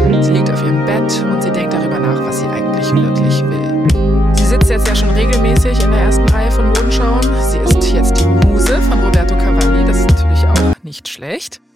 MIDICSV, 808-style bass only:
0, 0, Header, 1, 2, 480
1, 0, Start_track
1, 0, Key_signature, -4, "major"
1, 0, Tempo, 952381
1, 45, Time_signature, 4, 2, 24, 8
1, 5409, End_track
2, 0, Start_track
2, 0, Title_t, "808-style bass"
2, 0, Program_c, 0, 38
2, 1965, Note_on_c, 0, 32, 111
2, 2311, Note_off_c, 0, 32, 0
2, 2325, Note_on_c, 0, 32, 99
2, 2786, Note_off_c, 0, 32, 0
2, 2806, Note_on_c, 0, 32, 103
2, 3151, Note_off_c, 0, 32, 0
2, 3165, Note_on_c, 0, 32, 99
2, 3865, Note_off_c, 0, 32, 0
2, 3885, Note_on_c, 0, 30, 103
2, 4126, Note_on_c, 0, 42, 95
2, 4133, Note_off_c, 0, 30, 0
2, 4240, Note_off_c, 0, 42, 0
2, 4246, Note_on_c, 0, 30, 102
2, 4591, Note_off_c, 0, 30, 0
2, 4605, Note_on_c, 0, 30, 103
2, 5066, Note_off_c, 0, 30, 0
2, 5086, Note_on_c, 0, 39, 106
2, 5409, Note_off_c, 0, 39, 0
2, 5409, End_track
0, 0, End_of_file